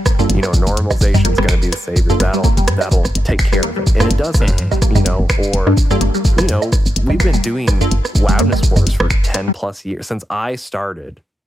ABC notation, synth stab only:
X:1
M:4/4
L:1/16
Q:"Swing 16ths" 1/4=126
K:Gm
V:1 name="Synth stab"
z [B,DFA] z12 z2 | z [B,DFA] z12 z2 | z [B,DFA] z12 z2 | z [B,DFA] z12 z2 |
z [B,DFA] z12 z2 |]